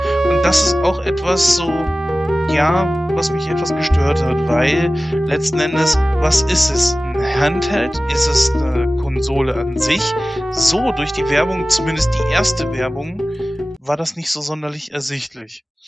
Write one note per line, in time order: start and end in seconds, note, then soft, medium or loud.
0.00 1.84 C#2 medium
0.00 1.03 C#5 loud
0.04 0.16 G#4 medium
0.25 0.36 F4 medium
0.45 0.57 D#4 medium
0.66 0.88 F4 medium
1.06 1.18 G4 medium
1.19 1.28 G4 medium
1.27 1.66 F4 medium
1.27 1.39 G4 medium
1.48 1.59 F4 medium
1.67 1.79 D#4 medium
1.67 2.29 G4 medium
1.87 3.86 D#2 medium
2.08 2.20 A#4 medium
2.28 2.40 G4 medium
2.28 2.68 A#4 medium
2.49 2.60 D#4 medium
2.68 2.91 F4 medium
2.68 3.10 F4 medium
3.09 5.52 G4 medium
3.09 3.20 G4 medium
3.30 3.41 G4 medium
3.50 3.61 F4 medium
3.70 3.81 D#4 medium
3.91 5.89 D#2 medium
4.11 4.22 A#4 medium
4.31 4.42 G4 medium
4.51 4.62 D#4 medium
4.72 4.94 F4 medium
5.12 5.23 G4 medium
5.32 5.43 G4 medium
5.53 5.64 F4 medium
5.73 5.84 D#4 medium
5.73 5.95 A#4 medium
5.93 7.91 C2 medium
5.93 6.16 G4 medium
6.12 6.36 F4 medium
6.12 6.24 A#4 medium
6.34 6.75 D#4 medium
6.34 6.45 G4 medium
6.53 6.64 D#4 medium
6.74 7.14 F4 medium
6.74 6.96 F4 medium
7.14 7.25 G4 medium
7.14 7.91 G4 medium
7.34 7.45 G4 medium
7.55 7.66 F4 medium
7.75 7.86 D#4 medium
7.94 9.92 C2 medium
7.94 8.71 A#4 medium
8.15 8.26 A#4 medium
8.35 8.46 G4 medium
8.55 8.66 D#4 medium
8.75 8.97 F4 medium
9.16 9.27 G4 medium
9.35 9.47 G4 medium
9.55 9.67 F4 medium
9.76 9.87 D#4 medium
9.80 9.97 C5 medium
9.95 11.94 A1 medium
9.95 10.20 A4 medium
10.16 10.38 G4 medium
10.16 10.27 A4 medium
10.36 10.47 F#4 medium
10.36 10.81 F#4 medium
10.57 10.68 E4 medium
10.78 11.20 G4 medium
10.78 11.00 F#5 medium
11.17 11.28 G4 medium
11.17 11.97 A4 medium
11.37 11.48 G4 medium
11.59 11.70 F#4 medium
11.78 11.89 E4 medium
11.98 13.77 A1 medium
11.98 12.75 C5 medium
12.19 12.30 A4 medium
12.39 12.50 F#4 medium
12.59 12.70 E4 medium
12.78 13.00 F#4 medium
13.19 13.30 G4 medium
13.39 13.50 G4 medium
13.59 13.70 F#4 medium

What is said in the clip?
Und das ist auch etwas so, ja, was mich etwas gestört hat, weil letzten Endes, was ist es? Ein Handheld? Ist es eine Konsole an sich? So durch die Werbung, zumindest die erste Werbung, war das nicht so sonderlich ersichtlich.